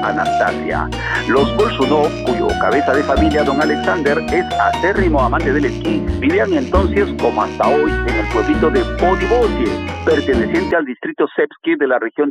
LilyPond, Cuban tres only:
\new Staff \with { instrumentName = "Cuban tres" } { \time 4/4 \key ees \minor \tempo 4 = 134 ges''8 f''8 r4 bes'8 ces''8 d''8 ees''8 | d''8 ees''8 f''8 ges''8 f''8 ees''8 \tuplet 3/2 { f''8 ges''8 f''8 } | ges''8 bes'8 ees''8 ges''8 f''8 bes''8 r4 | r1 |
ees'4 ges'4 ees'8 ges'4 d''8~ | d''8 aes'8 d''8 aes'4 d''4 bes'8 | }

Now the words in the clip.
Anastasia. Los Bolshunov, cuyo cabeza de familia, don Alexander, es acérrimo amante del esquí, vivían entonces, como hasta hoy, en el pueblito de Podivotie, perteneciente al distrito Sepsky de la región